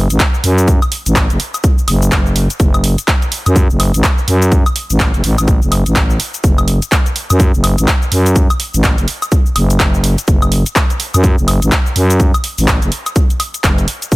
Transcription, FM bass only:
0.10 0.18 A1 loud
0.44 0.80 F#2 medium
1.06 1.28 A1 loud
1.30 1.38 F#1 loud
1.88 2.10 F#1 loud
2.12 2.48 F#1 loud
2.60 2.96 F#1 loud
3.46 3.68 F#2 loud
3.70 3.92 F#1 loud
3.94 4.02 A1 loud
4.28 4.64 F#2 medium
4.90 5.12 A1 loud
5.14 5.22 F#1 loud
5.24 5.36 A1 loud
5.38 5.60 A1 loud
5.62 5.84 F#1 loud
5.86 6.18 A1 loud
6.44 6.80 F#1 loud
7.30 7.52 F#2 loud
7.54 7.76 F#1 loud
7.78 7.86 A1 loud
8.12 8.48 F#2 medium
8.74 8.96 A1 loud
8.98 9.06 F#1 medium
9.56 9.78 F#1 loud
9.80 10.16 F#1 loud
10.28 10.64 F#1 loud
11.14 11.36 F#2 loud
11.38 11.60 F#1 medium
11.62 11.70 A1 loud
11.96 12.32 F#2 medium
12.58 12.80 A1 loud
12.82 12.90 F#1 loud
13.64 13.86 F#1 loud
14.12 14.16 F#1 medium

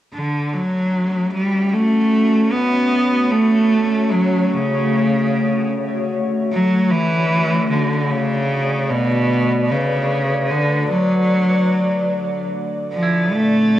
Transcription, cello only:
0.14 0.55 D3 medium
0.53 1.32 F#3 medium
1.33 1.75 G3 medium
1.73 2.54 A3 medium
2.52 3.32 B3 medium
3.31 4.13 A3 medium
4.11 4.55 F#3 medium
4.54 6.13 C#3 medium
6.52 6.93 F#3 medium
6.91 7.69 E3 loud
7.70 8.12 D3 medium
8.11 8.91 C#3 medium
8.90 9.72 B2 medium
9.71 10.52 C#3 medium
10.50 10.89 D3 medium
10.89 12.47 F#3 medium
12.92 13.34 F3 medium
13.33 13.79 A3 medium

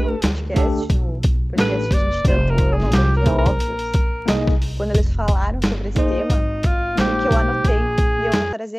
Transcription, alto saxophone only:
0.00 0.31 B4 loud
1.61 1.95 B4 loud
1.94 2.26 D5 loud
2.28 2.52 C5 loud
2.50 2.74 A#4 loud
2.73 2.97 G#4 medium
2.95 3.16 G4 loud
3.17 3.37 A#4 medium
3.38 4.35 A#4 medium
5.99 6.67 D#4 medium
6.66 6.98 F4 medium
7.00 7.69 G4 medium
7.68 8.53 G#4 loud

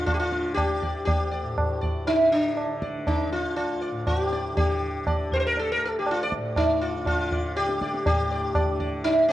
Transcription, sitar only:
0.06 0.13 F4 medium
0.14 0.19 G4 medium
0.19 0.54 F4 medium
0.54 1.04 G4 medium
0.82 1.05 D5 soft
1.05 1.77 G4 medium
1.31 1.55 D5 soft
1.81 2.05 D5 soft
2.07 2.32 D#4 medium
2.32 2.79 D4 medium
2.83 3.06 D5 soft
3.08 3.32 D#4 medium
3.32 3.55 F4 medium
3.56 4.07 F4 medium
3.81 4.05 D5 soft
4.07 4.22 F#4 medium
4.22 4.56 G4 medium
4.32 4.56 D5 soft
4.57 5.34 G4 medium
5.07 5.30 D5 soft
5.34 5.39 A#4 medium
5.34 5.36 C5 medium
5.40 5.42 C5 medium
5.40 5.45 C5 medium
5.47 5.58 A#4 medium
5.59 5.71 A4 medium
5.72 5.82 A#4 medium
5.85 5.97 A4 medium
5.99 6.09 G4 medium
6.11 6.22 F4 medium
6.23 6.33 D5 medium
6.57 6.83 D#4 medium
6.57 6.80 D5 soft
6.82 7.06 F4 medium
6.82 7.05 D5 soft
7.07 7.53 F4 medium
7.32 7.55 D5 soft
7.56 8.05 G4 medium
7.56 7.79 D5 soft
7.81 8.04 D5 soft
8.06 8.77 G4 medium
8.31 8.54 D5 soft
8.55 8.79 D5 soft
8.80 9.03 D5 soft
9.04 9.28 D#4 medium
9.28 9.32 D4 medium

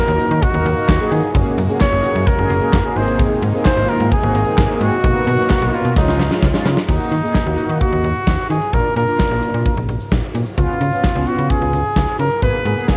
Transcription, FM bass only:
0.08 0.18 D#2 loud
0.31 0.41 D#3 loud
0.54 0.64 D#2 loud
0.66 0.76 D#2 loud
0.89 0.99 D#2 loud
1.12 1.22 D#3 loud
1.35 1.45 F#1 loud
1.58 1.68 F#2 loud
1.92 2.03 F#1 loud
2.15 2.26 F#2 loud
2.39 2.49 F#1 loud
2.50 2.60 F#1 loud
2.73 2.83 F#1 loud
2.96 3.27 G#1 medium
3.42 3.53 G#2 loud
3.77 3.87 G#1 loud
4.00 4.10 G#2 loud
4.23 4.33 G#1 loud
4.35 4.45 G#1 loud
4.58 4.68 G#1 loud
4.81 4.91 G#2 loud
5.04 5.14 B1 loud
5.27 5.37 B2 loud
5.62 5.72 B1 loud
5.85 5.95 B2 medium
5.96 6.07 C#2 loud
6.08 6.18 C#2 loud
6.19 6.30 C#2 loud
6.42 6.53 C#2 loud
6.66 6.76 C#3 loud
6.89 6.99 D#2 loud
7.12 7.22 D#3 loud
7.46 7.57 D#2 loud
7.69 7.80 D#3 loud
7.92 8.03 D#2 loud
8.04 8.14 D#2 loud
8.27 8.37 D#2 loud
8.50 8.60 D#3 medium
8.73 8.83 A#1 loud
8.96 9.06 A#2 loud
9.31 9.41 A#1 medium
9.54 9.64 A#2 loud
9.77 9.87 A#1 loud
9.89 9.99 A#1 loud
10.12 10.22 A#1 loud
10.35 10.45 A#2 loud
10.58 10.68 C#2 loud
10.81 10.91 C#3 medium
11.15 11.26 C#2 loud
11.39 11.49 C#3 loud
11.62 11.72 C#2 medium
11.73 11.83 C#2 medium
11.96 12.07 C#2 loud
12.19 12.30 C#3 loud
12.42 12.53 G#1 loud
12.65 12.76 G#2 loud

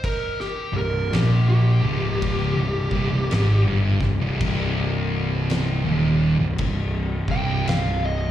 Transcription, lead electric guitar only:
0.04 0.39 A#4 medium
0.41 0.76 G4 medium
0.77 1.12 A#4 medium
1.14 1.48 G4 medium
1.49 3.64 G4 loud
7.31 7.67 G5 loud
7.69 8.04 F5 loud
8.05 8.31 D#5 loud

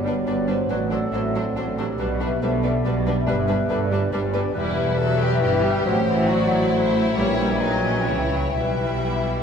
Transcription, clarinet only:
0.00 0.27 D5 soft
0.27 0.50 D5 medium
0.49 0.69 C5 medium
0.70 0.93 B4 medium
0.92 1.57 A4 medium
1.57 1.99 A4 soft
1.99 2.42 B4 medium
2.42 2.52 C5 soft
2.63 3.27 D5 medium
3.27 3.48 B4 medium
3.48 4.14 B4 medium
4.12 4.54 D5 medium
4.54 5.81 B4 medium
5.86 7.15 C5 medium
7.17 8.38 C#5 medium
8.55 9.42 B4 medium

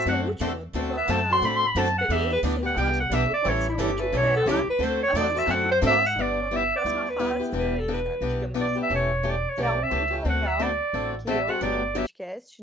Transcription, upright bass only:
0.06 0.39 F#2 medium
0.40 0.73 E2 medium
0.74 1.07 D2 medium
1.09 1.41 F#2 medium
1.41 1.74 A2 medium
1.75 2.08 F#2 medium
2.09 2.42 E2 medium
2.43 2.76 D2 medium
2.76 3.10 C2 medium
3.10 3.30 B1 medium
3.45 3.77 A1 medium
3.78 4.12 G1 medium
4.12 4.45 B1 medium
4.46 4.65 C#2 medium
4.67 muted upright bass stroke soft
4.79 5.13 D2 medium
5.13 5.47 E2 medium
5.47 5.81 F#2 medium
5.82 6.15 G#2 medium
6.16 6.71 G1 medium
6.84 7.39 D2 medium
7.53 8.07 E1 medium
8.21 8.75 B1 medium
8.90 9.44 E1 medium
9.58 9.86 B1 medium
9.91 10.20 C#2 medium
10.25 10.79 D2 medium
10.93 11.47 A1 medium
11.61 12.07 G1 medium

